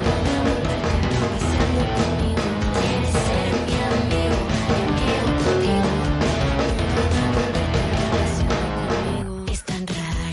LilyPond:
<<
  \new Staff \with { instrumentName = "Distorted electric guitar" } { \clef bass \time 4/4 \key e \mixolydian \tempo 4 = 156 <e, e>8 <cis cis'>8 r8 <e, e>8 e,8 <b, b>8 r8 <e, e>8~ | <e, e>8 <a, a>8 <e, e>8 e,8 <gis, gis>4 <fis, fis>8 e,8 | <a, a>8 <fis fis'>8 r8 <a, a>8 a,8 <e e'>8 r8 <a, a>8~ | <a, a>8 <d d'>8 <a, a>8 <d d'>8 <fis fis'>8 <g g'>8 <d d'>4 |
<e, e>8 <cis cis'>8 r8 <e, e>8 e,8 <b, b>8 r8 <e, e>8~ | <e, e>8 <a, a>8 <e, e>8 e,8 <gis, gis>4 <fis, fis>8 e,8 | }
  \new Staff \with { instrumentName = "Picked electric bass" } { \clef bass \time 4/4 \key e \mixolydian e,,8 cis,8 r8 e,,8 e,,8 b,,8 r8 e,,8~ | e,,8 a,,8 e,,8 e,,8 gis,,4 fis,,8 e,,8 | a,,8 fis,8 r8 a,,8 a,,8 e,8 r8 a,,8~ | a,,8 d,8 a,,8 d,8 fis,8 g,8 d,4 |
e,,8 cis,8 r8 e,,8 e,,8 b,,8 r8 e,,8~ | e,,8 a,,8 e,,8 e,,8 gis,,4 fis,,8 e,,8 | }
  \new DrumStaff \with { instrumentName = "Drums" } \drummode { \time 4/4 <cymc bd sn>8 bd8 <hho sn>8 bd8 <hho sn>8 bd8 <hho sn>8 bd8 | <hho bd sn>8 bd8 <hho sn>4 <hho bd sn>4 <hho sn>4 | <hho bd sn>8 bd8 <hho sn>8 bd8 <hho sn>8 bd8 <hho sn>8 bd8 | <hho bd sn>8 bd8 <hho sn>8 bd8 <hho sn>8 bd8 <hho sn>4 |
<cymc bd sn>8 bd8 <hho sn>8 bd8 <hho sn>8 bd8 <hho sn>8 bd8 | <hho bd sn>8 bd8 <hho sn>4 <hho bd sn>4 <hho sn>4 | }
>>